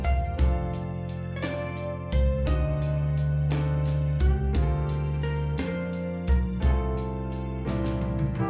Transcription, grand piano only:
0.00 0.35 C3 medium
0.00 0.16 C4 medium
0.00 0.16 D4 medium
0.00 0.17 F4 medium
0.00 0.17 A#4 medium
0.37 1.19 C4 medium
0.37 1.20 D4 medium
0.37 1.20 F4 medium
0.37 1.21 A4 medium
1.42 2.24 C4 medium
1.42 2.24 D4 medium
1.42 2.25 F4 soft
1.42 2.25 C5 medium
2.45 3.47 D3 medium
2.45 3.27 C4 medium
2.45 3.28 D4 medium
2.45 3.28 D#4 medium
2.45 3.29 F#4 medium
3.49 4.31 C4 medium
3.49 4.31 D4 medium
3.49 4.32 D#4 medium
3.49 4.32 A4 medium
4.53 5.54 D3 medium
4.53 5.35 A#3 medium
4.53 5.36 C4 medium
4.53 5.36 F4 medium
4.53 4.62 G#4 medium
4.62 5.40 A4 medium
5.57 6.39 A#3 medium
5.57 6.40 D4 medium
5.57 6.40 F4 medium
5.57 5.66 A4 medium
5.67 6.44 A#4 medium
6.60 7.62 C3 medium
6.60 7.42 A3 medium
6.60 7.43 C4 medium
6.60 7.44 F4 medium
6.60 6.69 G#4 medium
6.70 7.47 A4 medium
7.65 8.49 A#2 medium
7.65 8.47 A#3 medium
7.65 8.47 C4 medium
7.65 8.48 D4 medium
7.65 8.48 E4 medium

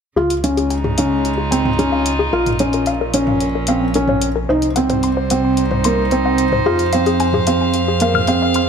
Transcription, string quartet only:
0.18 2.33 C#3 soft
0.45 2.33 G#3 medium
0.71 3.20 D#4 medium
1.13 3.19 F4 medium
2.33 4.49 A#2 medium
2.97 4.50 C#4 medium
3.04 4.50 F3 soft
4.49 6.65 C3 medium
4.70 6.66 G3 medium
4.85 8.68 C5 medium
5.48 7.53 D#4 medium
6.68 8.68 F3 medium
6.83 8.68 F5 medium
7.40 8.68 G#4 medium

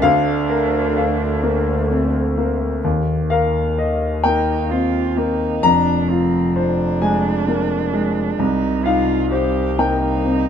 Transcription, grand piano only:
0.02 2.79 D2 medium
0.02 0.95 F5 medium
0.50 1.24 A#4 soft
0.97 1.71 F5 soft
1.43 2.18 A#3 soft
1.91 2.37 C4 soft
2.37 2.83 A#3 soft
2.84 5.60 D#2 medium
3.30 4.05 A#4 soft
3.30 4.20 F5 medium
3.78 4.52 D#5 soft
4.24 4.99 A#3 soft
4.24 5.59 G5 medium
4.71 5.17 C4 soft
5.18 5.63 A#3 soft
5.63 8.35 F2 medium
5.63 6.97 A#5 loud
6.10 6.83 F4 soft
6.56 7.29 C5 medium
7.02 7.75 G#3 soft
7.02 8.35 G#5 medium
7.48 7.93 A#3 soft
7.93 8.39 G#3 soft
8.39 10.49 C2 medium
8.86 9.60 D#4 soft
8.86 9.75 F5 medium
9.32 10.06 C5 soft
9.79 10.49 A#3 soft
9.79 10.49 G5 medium
10.25 10.49 C4 soft

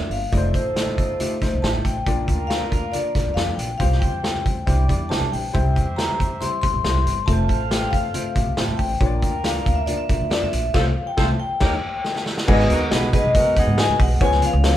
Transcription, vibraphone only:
0.00 0.11 E5 medium
0.11 0.33 F5 medium
0.34 0.43 D5 medium
0.54 1.66 C5 medium
1.62 1.85 A5 medium
1.85 2.52 G5 medium
2.47 2.93 F5 medium
2.92 3.37 D5 medium
3.34 3.58 F5 medium
3.56 3.79 G5 medium
3.78 3.99 F5 medium
3.99 5.13 G5 medium
5.09 5.32 A5 medium
5.32 5.99 G5 medium
5.96 6.42 A#5 medium
6.41 6.60 C6 loud
6.62 7.29 C6 loud
7.26 7.67 A5 loud
7.71 7.93 G5 medium
7.91 8.59 F5 medium
8.57 8.78 A5 medium
8.77 9.45 G5 medium
9.44 9.78 F5 medium
9.75 9.87 E5 medium
9.86 9.98 D5 medium
9.97 10.28 E5 medium
10.30 10.42 D5 medium
10.42 10.72 E5 medium
10.74 11.08 F5 medium
11.07 11.18 G5 medium
11.18 11.40 A5 medium
11.40 12.22 G5 medium
13.16 13.59 D#5 loud
13.58 13.77 F#5 loud
13.79 13.88 G#5 loud
14.01 14.20 F#5 medium
14.25 14.45 G#5 loud
14.46 14.76 F5 loud

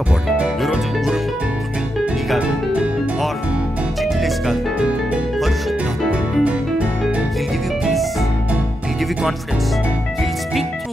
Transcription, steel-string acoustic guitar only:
0.06 0.27 D3 medium
0.06 0.27 F#3 medium
0.06 0.27 A3 medium
0.06 0.27 D4 medium
0.06 0.27 F#4 medium
0.06 0.27 B4 medium
0.39 0.50 D3 medium
0.39 0.50 F#3 medium
0.39 0.51 A3 medium
0.39 0.51 D4 medium
0.39 0.51 F#4 medium
0.39 0.51 B4 medium
0.73 0.94 D3 medium
0.73 0.94 F#3 medium
0.73 0.94 A3 medium
0.73 0.94 D4 medium
0.73 0.95 F#4 medium
0.73 0.95 B4 medium
1.06 1.18 D3 medium
1.06 1.18 F#3 medium
1.06 1.18 A3 medium
1.06 1.18 D4 medium
1.06 1.18 F#4 medium
1.06 1.18 B4 medium
1.40 1.61 C#3 medium
1.40 1.61 E3 medium
1.40 1.62 A3 medium
1.40 1.62 C#4 medium
1.40 1.62 F#4 medium
1.74 1.85 C#3 medium
1.74 1.85 E3 medium
1.74 1.86 A3 medium
1.74 1.86 C#4 medium
1.74 1.86 F#4 medium
2.07 2.29 C#3 medium
2.07 2.29 E3 medium
2.07 2.29 A3 medium
2.07 2.29 C#4 medium
2.07 2.29 F#4 medium
2.41 2.52 C#3 medium
2.41 2.52 E3 medium
2.41 2.53 A3 medium
2.41 2.53 C#4 medium
2.41 2.53 F#4 medium
2.75 2.96 C#3 medium
2.75 2.96 E3 medium
2.75 2.96 A3 medium
2.75 2.96 C#4 medium
2.75 2.97 F#4 medium
3.08 3.20 C#3 medium
3.08 3.20 E3 medium
3.08 3.20 A3 medium
3.08 3.20 C#4 medium
3.08 3.21 F#4 medium
3.43 3.64 C#3 medium
3.43 3.64 E3 medium
3.43 3.64 A3 medium
3.43 3.64 C#4 medium
3.43 3.64 F#4 medium
3.76 3.88 C#3 medium
3.76 3.88 E3 medium
3.76 3.88 A3 medium
3.76 3.88 C#4 medium
3.76 3.88 F#4 medium
4.10 4.31 E3 medium
4.10 4.31 B3 medium
4.10 4.32 C#4 medium
4.10 4.32 G#4 medium
4.44 4.55 E3 medium
4.44 4.55 B3 medium
4.44 4.56 C#4 medium
4.44 4.56 G#4 medium
4.77 4.99 E3 medium
4.77 4.99 B3 medium
4.77 4.99 C#4 medium
4.77 4.99 G#4 medium
5.11 5.23 E3 medium
5.11 5.23 B3 medium
5.11 5.23 C#4 medium
5.11 5.23 G#4 medium
5.45 5.66 D3 medium
5.45 5.66 F#3 medium
5.45 5.66 A3 medium
5.45 5.67 D4 medium
5.45 5.67 F#4 medium
5.45 5.67 B4 medium
5.78 5.90 D3 medium
5.78 5.90 F#3 medium
5.78 5.90 A3 medium
5.78 5.90 D4 medium
5.78 5.91 F#4 medium
5.78 5.91 B4 medium
6.13 6.34 D3 medium
6.13 6.34 F#3 medium
6.13 6.34 A3 medium
6.13 6.34 D4 medium
6.13 6.34 F#4 medium
6.13 6.34 B4 medium
6.46 6.58 D3 medium
6.46 6.58 F#3 medium
6.46 6.58 A3 medium
6.46 6.58 D4 medium
6.46 6.58 F#4 medium
6.46 6.58 B4 medium
6.80 7.01 C#3 medium
6.80 7.02 E3 medium
6.80 7.02 A3 medium
6.80 7.02 C#4 medium
6.80 7.02 F#4 medium
7.14 7.25 C#3 medium
7.14 7.25 E3 medium
7.14 7.25 A3 medium
7.14 7.26 C#4 medium
7.14 7.26 F#4 medium
7.47 7.69 C#3 medium
7.47 7.69 E3 medium
7.47 7.69 A3 medium
7.47 7.69 C#4 medium
7.47 7.69 F#4 medium
7.81 7.93 C#3 medium
7.81 7.93 E3 medium
7.81 7.93 A3 medium
7.81 7.93 C#4 medium
7.81 7.93 F#4 medium
8.15 8.36 C#3 medium
8.15 8.36 E3 medium
8.15 8.37 A3 medium
8.15 8.37 C#4 medium
8.15 8.37 F#4 medium
8.48 8.60 C#3 medium
8.48 8.60 E3 medium
8.48 8.60 A3 medium
8.48 8.60 C#4 medium
8.48 8.61 F#4 medium
8.82 9.04 C#3 medium
8.82 9.04 E3 medium
8.82 9.04 A3 medium
8.82 9.04 C#4 medium
8.82 9.04 F#4 medium
9.16 9.28 C#3 medium
9.16 9.28 E3 medium
9.16 9.28 A3 medium
9.16 9.28 C#4 medium
9.16 9.28 F#4 medium
9.50 9.71 C#3 medium
9.50 9.71 E3 medium
9.50 9.71 A3 medium
9.50 9.72 C#4 medium
9.50 9.72 F#4 medium
9.83 9.95 C#3 medium
9.83 9.95 E3 medium
9.83 9.95 A3 medium
9.83 9.95 C#4 medium
9.83 9.95 F#4 medium
10.17 10.38 C#3 medium
10.17 10.39 E3 medium
10.17 10.39 A3 medium
10.17 10.39 C#4 medium
10.17 10.39 F#4 medium
10.50 10.62 C#3 medium
10.50 10.62 E3 medium
10.50 10.63 A3 medium
10.50 10.63 C#4 medium
10.50 10.63 F#4 medium

